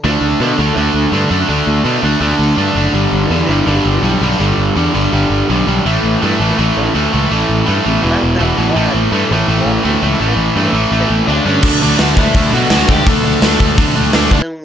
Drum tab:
CC |--------|--------|--------|--------|
HH |--------|--------|--------|--------|
SD |--------|--------|--------|--------|
BD |--------|--------|--------|--------|

CC |--------|--------|--------|--------|
HH |--------|--------|--------|--------|
SD |--------|--------|--------|--------|
BD |--------|--------|--------|--------|

CC |x-------|--------|
HH |--o-o-o-|o-o-o-o-|
SD |--o---o-|--o---o-|
BD |o--oo--o|o--oo--o|